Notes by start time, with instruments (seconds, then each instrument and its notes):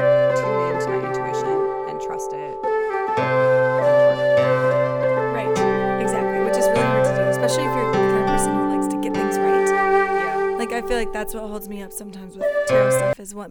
Already playing: guzheng C3, hammered dulcimer C5
0.00 hammered dulcimer D5, xiao D5, dizi D5
0.26 xiao C5, hammered dulcimer C5, dizi D5
0.31 dizi C5
0.43 xiao A4, hammered dulcimer A4
0.71 dizi A4, hammered dulcimer A4, xiao A4
0.85 dizi G4, hammered dulcimer G4, xiao A4
0.90 xiao G4
1.01 dizi G4, hammered dulcimer G4, xiao G4
1.30 dizi A4, xiao A4
1.40 hammered dulcimer A4
1.45 dizi G4, xiao G4, hammered dulcimer G4
1.52 dizi E4
1.58 dizi A4
1.62 dizi G4
2.62 dizi A4, hammered dulcimer A4, xiao C5
2.68 xiao A4
2.90 dizi G4, xiao G4
3.06 dizi A4, xiao A4, hammered dulcimer A4
3.17 guzheng C3, dizi C5, xiao D5
3.23 hammered dulcimer C5, xiao C5
3.62 dizi C5
3.78 hammered dulcimer D5, xiao D5, dizi D5 E5
4.11 hammered dulcimer D5, xiao D5
4.37 guzheng C3, dizi D5
4.42 hammered dulcimer C5, dizi C5, xiao D5
4.47 xiao C5
4.64 hammered dulcimer E5
4.71 xiao D5, hammered dulcimer D5
4.98 dizi C5
5.02 xiao C5, hammered dulcimer C5, dizi C5 D5
5.13 hammered dulcimer A4, dizi C5, xiao C5
5.18 dizi A4, xiao A4
5.42 dizi A4, hammered dulcimer A4, xiao A4
5.56 guzheng G3, hammered dulcimer G4, dizi A4
5.61 xiao G4, dizi G4
5.74 hammered dulcimer G4, xiao G4
6.04 dizi A4, hammered dulcimer A4, xiao A4
6.18 xiao G4, hammered dulcimer G4, dizi G4 A4
6.27 hammered dulcimer G4
6.36 hammered dulcimer G4
6.41 hammered dulcimer G4
6.46 hammered dulcimer G4, dizi D5, xiao D5
6.55 hammered dulcimer G4
6.62 hammered dulcimer G4
6.75 guzheng C3, hammered dulcimer C5, xiao C5, dizi D5
6.81 dizi C5
7.05 dizi D5, hammered dulcimer D5, xiao D5
7.50 hammered dulcimer C5, dizi C5, xiao C5
7.65 hammered dulcimer A4, xiao A4
7.87 hammered dulcimer A4
7.93 guzheng G3, hammered dulcimer G4, dizi A4
7.97 xiao G4, dizi G4
8.27 guzheng D4
9.10 hammered dulcimer A4
9.14 guzheng G3, xiao G4, dizi G4, hammered dulcimer G4
12.40 xiao D5, hammered dulcimer D5, dizi E5
12.45 dizi D5
12.69 guzheng C3, xiao C5, dizi C5, hammered dulcimer C5
12.99 xiao D5, hammered dulcimer D5